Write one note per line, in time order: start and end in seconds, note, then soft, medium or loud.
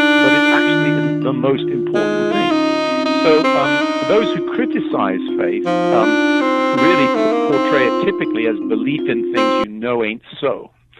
0.00 1.20 D4 loud
0.11 0.37 D4 medium
0.48 0.61 F4 medium
0.67 0.93 D#3 medium
1.03 1.16 D4 medium
1.22 1.48 D4 medium
1.58 1.85 F4 medium
1.95 2.33 G#3 medium
1.95 2.09 D#4 medium
2.14 2.27 F4 medium
2.32 2.46 D#4 medium
2.32 2.52 F4 medium
2.50 2.64 C#4 medium
2.50 3.05 D#4 medium
2.69 2.83 D#4 medium
2.88 3.01 C4 medium
3.06 3.33 C#4 medium
3.06 3.40 D#4 medium
3.43 3.65 C4 medium
3.43 3.57 D4 medium
3.62 3.75 D4 medium
3.62 3.83 D4 medium
3.81 4.07 D#4 medium
3.81 4.36 D#4 medium
4.17 4.44 F4 medium
4.55 4.68 D#4 medium
4.73 4.86 D4 medium
4.91 5.18 C4 medium
5.28 5.55 F4 medium
5.66 6.04 F3 medium
5.66 5.79 D#4 medium
5.84 5.98 F4 medium
6.03 6.42 D4 medium
6.03 6.16 D#4 medium
6.21 6.35 D4 medium
6.40 6.77 C4 medium
6.40 6.53 D#4 medium
6.58 6.72 C4 medium
6.77 7.17 C4 medium
6.77 7.04 D4 medium
7.14 7.34 A3 medium
7.14 7.27 D#4 medium
7.32 7.51 A#3 medium
7.32 7.45 D4 medium
7.51 8.03 C4 medium
7.51 7.77 D#4 medium
7.88 8.15 F4 medium
8.25 8.38 D#4 medium
8.43 8.57 D4 medium
8.62 8.88 C4 medium
8.99 9.25 F4 medium
9.36 9.64 C4 medium
9.36 9.49 D#4 medium